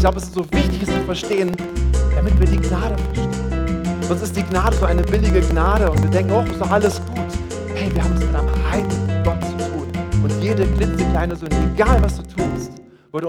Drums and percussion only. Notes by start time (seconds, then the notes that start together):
0.53 low bongo, high conga, claves, maracas
0.88 low bongo, high conga, claves, maracas
1.23 cowbell, high conga, maracas
1.41 high conga, maracas
1.58 cowbell, high conga, claves, maracas
1.76 cowbell, high conga, maracas
1.94 cowbell, high conga, maracas
2.11 high conga, claves, maracas
2.28 cowbell, high conga, maracas
2.46 high conga, maracas
2.63 cowbell, claves, maracas
2.81 high conga, maracas
2.98 cowbell, high conga, maracas
3.15 low conga, claves, maracas
3.33 cowbell, high conga, maracas
3.50 high conga, maracas
3.67 cowbell, high conga, claves, maracas
3.84 cowbell, high conga, maracas
4.02 cowbell, high conga, maracas
4.20 high conga, maracas
4.37 cowbell, high conga, claves, maracas
4.55 cowbell, high conga, maracas
4.72 cowbell, high conga, maracas
4.89 high conga, claves, maracas
5.07 cowbell, high conga, maracas
5.25 high conga, maracas
5.41 cowbell, high conga, claves, maracas
5.60 high conga, maracas
5.76 cowbell, high conga, maracas
5.94 low conga, claves, maracas
6.12 cowbell, high conga, maracas
6.30 maracas
6.46 cowbell, high conga, claves, maracas
6.64 cowbell, high conga, maracas
6.81 cowbell, maracas
6.99 high conga, maracas
7.16 cowbell, high conga, claves, maracas
7.33 cowbell, high conga, maracas
7.50 cowbell, high conga, maracas
7.68 high conga, claves, maracas
7.85 cowbell, high conga, maracas
8.02 high conga, maracas
8.20 cowbell, claves, maracas
8.38 high conga, maracas
8.55 cowbell, high conga, maracas
8.73 low conga, claves, maracas
8.90 cowbell, high conga, low conga, maracas
9.08 high conga, maracas
9.25 cowbell, high conga, claves, maracas
9.41 cowbell, high conga, maracas
9.59 cowbell, high conga, maracas
9.77 high conga, maracas
9.94 cowbell, high conga, claves, maracas
10.12 cowbell, high conga, maracas
10.29 cowbell, high conga, maracas
10.47 high conga, claves, maracas
10.64 cowbell, high conga, maracas
10.81 high conga, maracas
10.98 cowbell, high conga, claves, maracas
11.51 cowbell, high conga, claves, maracas
11.86 cowbell, high conga, claves, maracas
12.38 low bongo, low conga, claves, maracas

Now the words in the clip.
glaube, es ist so wichtig, es zu verstehen, damit wir die Gnade verstehen. Sonst ist die Gnade so eine billige Gnade und wir denken, oh, ist doch alles gut. Hey, wir haben es mit einem heiligen Gott zu tun und jede klitzekleine Sünde, egal was du tust, würde